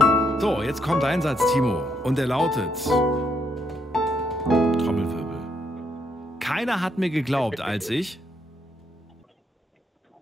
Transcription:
<<
  \new Staff \with { instrumentName = "Grand piano" } { \time 9/8 \key a \major \tempo 4. = 38 <e'' cis''' e'''>4 <cis'' cis'''>8 <b' b''>4 <a' a''>8 <b' fis'' b''>4 <a' a''>8 | <gis' e'' gis''>1 r8 | }
  \new Staff \with { instrumentName = "Grand piano" } { \time 9/8 \key a \major <cis, a cis' e'>2. <d, a b fis'>4. | <e, gis b e'>1~ <e, gis b e'>8 | }
>>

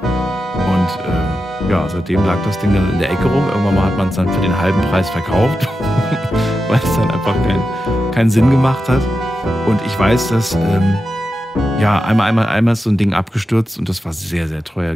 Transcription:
<<
  \new Staff \with { instrumentName = "Bandoneon" } { \time 4/4 \key e \minor \tempo 4 = 114 << { dis''4 g''8. fis''4~ fis''16 r4 | d''4 g''8 fis''16 f''4.~ f''16 r8 | d''4 g''16 a''16 b''8 gis''16 b''16 e''8 gis''8. r16 | e''4 a''8 g''16 fis''4.~ fis''16 r8 |
e''4 g''8 fis''8 e''4. r8 | \key e \major fis''8 gis''16 a''16 b''8 gis''8 fis''4. r8 | } \\ { <b' fis''>4 <b' dis''>8. <b' dis''>2 r16 | <g' b'>4.~ <g' b'>16 <ais' cis''>2 r16 | <f' b'>2 <b' e''>4 <b' e''>4 | <a' c''>4.~ <a' c''>16 b'4.~ b'16 r8 |
<g' b'>2 <g' b'>2 | b'2 cis''2 | } >> }
  \new Staff \with { instrumentName = "Grand piano" } { \clef bass \time 4/4 \key e \minor <b,, b, dis fis b fis'>8 r8 <fis,, fis, dis fis b fis'>8 r8 <b,, b, dis fis b fis'>8 r8 <fis,, fis, dis fis b fis'>8 r8 | <e, d e g b e'>8 r8 <b,, b, d g b e'>8 r8 <fis, cis fis ais fis'>8 r8 <cis, cis fis ais fis'>8 r32 e,32 f,32 fis,32 | <g,, g, d g b f'>8 r8 <d, d g b f'>8 r8 <gis,, gis, e gis b gis'>8 r8 <gis,, gis, e gis b gis'>8 r8 | <a,, a, e a c' a'>8 r8 <e,, e, e a c' a'>8 r8 <b,, b, e g b g'>8 r8 <b,, b, dis fis b fis'>8 r8 |
<e, e g b fis'>8 r8 <b,, b, e g b fis'>8 r8 <e, e g b fis'>8 r8 <b,, b, e g b fis'>8 r8 | \key e \major <e, e gis b gis'>8 r4. <cis, cis e gis cis' gis'>8 r4. | }
  \new Staff \with { instrumentName = "Double bass" } { \clef bass \time 4/4 \key e \minor b,,8 r8 fis,,8 r8 b,,8 r8 fis,,8 r8 | e,8 r8 b,,8 r8 fis,,8 r8 cis,8 f,,8 | g,,8 r8 d,8 r8 gis,,8 r8 gis,,8 r8 | a,,8 r8 e,,8 r8 b,,8 r8 b,,8 r8 |
e,8 r8 b,,8 r8 e,8 r8 b,,8 r8 | \key e \major e,8 r4. cis,8 r4. | }
>>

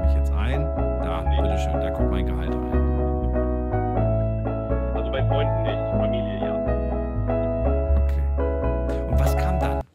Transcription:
<<
  \new Staff \with { instrumentName = "Upright piano" } { \time 4/4 \key cis \minor \tempo 4 = 122 << { cis4 r4. gis''8 fis''8 e''8 | b,4. r2 r8 | a,4. r4 e''16 gis''16 a''4 | gis,4. r2 cis8~ |
cis4 r4. e''8 fis''8 gis''8 | } \\ { <cis' e' gis' e''>4 <cis' e' gis' e''>8 <cis' e' gis' e''>8 <cis' e' gis' e''>8. <cis' e' gis' e''>8. <cis' e' gis'>8 | <b dis' fis' dis''>4 <b dis' fis' dis''>8 <b dis' fis' dis''>8 <b dis' fis' dis''>8. <b dis' fis' dis''>8. <b dis' fis' fis''>8 | <cis' e' a' e''>4 <cis' e' a' e''>8 <cis' e' a' cis''>8 <cis' e' a' e''>8. <cis' e' a' e''>8. <cis' e' a' e''>8 | <b e' gis' dis'' e''>4 <b e' gis' e''>8 <b e' gis' dis''>8 <b e' gis' e''>8. <b e' gis' e''>8. <cis' e' gis' e''>8~ |
<cis' e' gis' e''>4 <cis' e' gis' b'>8 <cis' e' gis' b'>8 <cis' e' gis' b'>8. <cis' e' gis' e''>8. <cis' e' gis' e''>8 | } >> }
  \new Staff \with { instrumentName = "Fingered electric bass" } { \clef bass \time 4/4 \key cis \minor cis,4. b,,4 cis,4. | b,,4. cis,4 b,,4 gis,,8 | a,,4. b,,4 a,,4. | gis,,4. b,,4 gis,,4 cis,8 |
cis,4. b,,4 cis,4. | }
>>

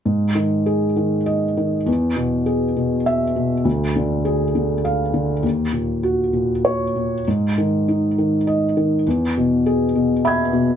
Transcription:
<<
  \new Staff \with { instrumentName = "Felt piano" } { \time 3/4 \key gis \minor \tempo 4 = 101 r2 dis''4 | r2 e''4 | r2 f''4 | r2 cis''4 |
r2 dis''4 | r2 <e'' b'' gis'''>4 | }
  \new Staff \with { instrumentName = "Felt piano" } { \clef bass \time 3/4 \key gis \minor gis,8 dis8 gis'8 dis4 dis8 | e,8 b,8 gis'8 b,4 b,8 | d,8 d8 aes'8 d4 d8 | dis,8 ais,8 fis'8 ais,4 ais,8 |
gis,8 dis8 dis'8 dis4 dis8 | e,8 b,8 gis'8 b,4 b,8 | }
>>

